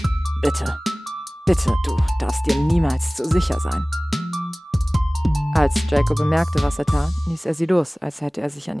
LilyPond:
<<
  \new Staff \with { instrumentName = "Synth bell" } { \time 4/4 \key d \minor \tempo 4 = 147 e'''8 d'''8 e'''8 f'''8 e'''8 d'''4. | c'''8 bes''8 a''8 a''8 bes''8 a''4. | e'''8 d'''8 e'''8 f'''8 e'''8 d'''4. | c'''8 bes''8 a''8 a''8 r8 c'''8 d'''4 |
d'''16 r8 d'''8 r2 r8. | }
  \new Staff \with { instrumentName = "808-style bass" } { \clef bass \time 4/4 \key d \minor d,4.~ d,16 r4. r16 d,8 | d,8. c,4.~ c,16 d,4 r8 | d,2 f4 r8 d,8 | d,8. d8. d,4 a,8. e,8. |
d,16 r8 d,4 r2 r16 | }
  \new DrumStaff \with { instrumentName = "Drums" } \drummode { \time 4/4 <hh bd>8 hh8 hh8 hh8 <hh sn>8 hh8 \tuplet 3/2 { hh16 r16 r16 <hh bd>16 hh16 hh16 } | <hh bd>8 hh16 bd16 hh8 hh8 <hh sn>8 <hh bd>8 \tuplet 3/2 { hh16 r16 r16 hh16 hh16 hh16 } | <hh bd>8 hh8 hh8 hh8 <hh sn>8 hh8 \tuplet 3/2 { hh16 r16 r16 <hh bd>16 hh16 hh16 } | <hh bd>8 hh16 bd16 hh8 <hh bd>8 <hh sn>8 <hh bd>16 hh16 hh8 hho8 |
<bd sn>8. <cymc bd>16 r4 r4 r4 | }
>>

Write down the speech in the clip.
Bitte, bitte, du darfst dir niemals zu sicher sein. Als Draco bemerkte, was er tat, ließ er sie los, als hätte er sich an